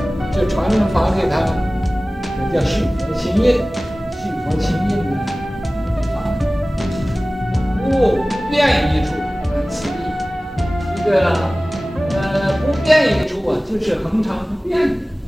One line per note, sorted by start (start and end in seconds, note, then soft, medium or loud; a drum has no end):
0.00 0.29 B1 medium
0.00 1.43 D3 medium
0.00 1.43 A3 medium
0.00 1.45 A3 medium
0.00 1.43 C#4 medium
0.00 1.44 D4 medium
0.00 1.45 E4 medium
0.00 0.71 B4 medium
0.00 1.45 C#5 medium
0.19 0.32 F#5 medium
0.19 muted conga soft
0.33 0.66 A1 medium
0.33 0.57 D5 medium
0.33 kick medium
0.33 closed hi-hat medium
0.56 1.10 E5 medium
0.56 high conga medium
0.70 0.94 F#4 medium
0.70 0.94 D5 medium
0.70 muted fingered electric bass stroke soft
0.70 snare loud
0.70 clap medium
0.70 closed hi-hat medium
0.94 1.07 C#2 loud
0.94 1.08 E5 medium
0.94 kick medium
0.94 low conga medium
1.08 1.32 A4 medium
1.08 1.31 F#5 medium
1.08 2.08 F#5 loud
1.08 open hi-hat soft
1.08 high conga medium
1.33 1.46 G#1 loud
1.33 1.69 C#5 medium
1.33 1.69 A5 medium
1.44 2.01 A1 loud
1.44 4.47 F#3 medium
1.44 4.45 G3 medium
1.44 4.46 B3 medium
1.44 4.47 C#4 medium
1.44 kick loud
1.44 closed hi-hat medium
1.50 4.48 A4 medium
1.83 kick medium
1.83 closed hi-hat medium
1.83 high conga medium
2.07 2.62 G5 loud
2.24 snare medium
2.24 clap medium
2.24 closed hi-hat medium
2.46 high conga medium
2.46 low conga medium
2.60 2.94 B1 medium
2.60 2.97 E5 medium
2.60 kick medium
2.60 closed hi-hat medium
2.60 low conga medium
2.84 kick medium
2.98 3.37 E5 medium
2.98 closed hi-hat medium
2.98 muted conga soft
3.35 3.62 D5 medium
3.35 kick medium
3.35 closed hi-hat medium
3.60 4.14 E5 medium
3.60 high conga medium
3.74 snare loud
3.74 clap medium
3.74 closed hi-hat medium
3.99 muted conga soft
3.99 low conga medium
4.12 5.13 F#5 loud
4.12 closed hi-hat medium
4.12 high conga medium
4.48 5.61 G1 loud
4.48 6.75 F#3 medium
4.48 6.73 G3 medium
4.48 6.74 B3 medium
4.48 6.74 D4 medium
4.48 kick loud
4.48 closed hi-hat medium
4.53 6.76 B4 medium
4.76 muted conga soft
4.89 closed hi-hat medium
4.89 high conga medium
5.11 5.65 G5 loud
5.28 snare loud
5.28 clap medium
5.28 closed hi-hat medium
5.50 muted conga soft
5.50 high conga medium
5.50 low conga medium
5.63 5.97 E5 medium
5.63 muted fingered electric bass stroke soft
5.63 kick medium
5.63 closed hi-hat medium
5.63 low conga medium
5.87 6.34 A1 medium
5.87 kick medium
5.97 6.02 D#5 medium
5.97 6.39 E5 medium
6.03 closed hi-hat medium
6.27 muted conga soft
6.40 6.79 G1 medium
6.40 6.64 D5 loud
6.40 kick medium
6.40 closed hi-hat soft
6.63 7.17 E5 loud
6.63 high conga medium
6.77 7.00 F#1 medium
6.77 7.50 F#3 medium
6.77 7.54 A#3 medium
6.77 7.54 C#4 medium
6.77 7.55 E4 medium
6.77 7.55 G4 medium
6.77 snare loud
6.77 clap medium
6.77 closed hi-hat medium
7.02 7.15 A#1 medium
7.02 kick medium
7.02 muted conga soft
7.02 low conga medium
7.16 7.80 F#5 loud
7.16 closed hi-hat medium
7.16 high conga medium
7.41 7.53 A#1 medium
7.52 8.09 B1 loud
7.52 10.54 D3 medium
7.52 10.53 F#3 medium
7.52 10.53 A3 medium
7.52 10.54 B3 medium
7.52 10.54 A4 medium
7.52 kick loud
7.52 closed hi-hat medium
7.56 10.55 D4 medium
7.56 10.55 A4 medium
7.78 8.18 G5 loud
7.78 muted conga soft
7.91 kick medium
7.91 closed hi-hat medium
7.91 high conga medium
8.16 8.67 A5 loud
8.31 snare loud
8.31 clap medium
8.31 closed hi-hat medium
8.54 muted conga soft
8.54 high conga medium
8.54 low conga medium
8.68 9.02 D2 medium
8.68 9.03 F#5 loud
8.68 kick medium
8.68 closed hi-hat medium
8.68 low conga medium
8.91 kick medium
9.04 9.43 F#5 medium
9.04 closed hi-hat medium
9.41 9.69 D5 medium
9.41 9.45 E5 medium
9.41 kick medium
9.41 closed hi-hat medium
9.68 9.81 E5 medium
9.68 high conga medium
9.81 10.54 F#5 loud
9.81 snare loud
9.81 clap medium
9.81 closed hi-hat medium
9.81 muted conga soft
10.06 muted conga soft
10.06 low conga medium
10.20 closed hi-hat medium
10.20 high conga medium
10.56 10.92 E2 medium
10.56 12.06 E3 medium
10.56 12.07 G#3 medium
10.56 12.07 B3 medium
10.56 12.08 D4 medium
10.56 12.08 F4 medium
10.56 12.08 G#4 medium
10.56 11.36 F5 loud
10.56 kick loud
10.56 snare medium
10.56 closed hi-hat medium
10.61 10.68 E4 medium
10.68 12.12 F4 medium
10.82 muted conga soft
10.97 snare medium
10.97 closed hi-hat medium
10.97 high conga medium
11.21 11.66 F2 medium
11.35 11.95 E5 medium
11.35 snare medium
11.35 closed hi-hat medium
11.58 muted conga soft
11.58 high conga medium
11.58 low conga medium
11.72 muted fingered electric bass stroke soft
11.72 snare medium
11.72 closed hi-hat medium
11.72 low conga medium
11.95 12.09 E2 medium
11.95 12.44 D5 medium
12.07 12.44 B1 loud
12.07 13.23 D3 medium
12.07 13.23 E3 medium
12.07 13.23 A3 medium
12.07 13.23 B3 medium
12.07 13.23 E4 medium
12.07 13.23 A4 medium
12.07 closed hi-hat medium
12.11 13.23 C#3 medium
12.11 12.20 D#4 medium
12.11 snare medium
12.19 13.23 E4 medium
12.35 snare medium
12.48 12.82 D2 medium
12.48 12.70 D5 medium
12.48 snare medium
12.48 closed hi-hat soft
12.72 13.20 E5 medium
12.72 snare medium
12.72 high conga medium
12.85 muted fingered electric bass stroke soft
12.85 snare medium
12.85 closed hi-hat medium
12.85 muted conga soft
13.10 13.23 C#2 loud
13.10 snare medium
13.10 low conga medium
13.19 13.23 F5 medium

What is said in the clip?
就传法给他，这叫续佛心印，续佛心印呢，来这法门，不不变一处难思议。这个呃不变一处啊，就是恒常不变的，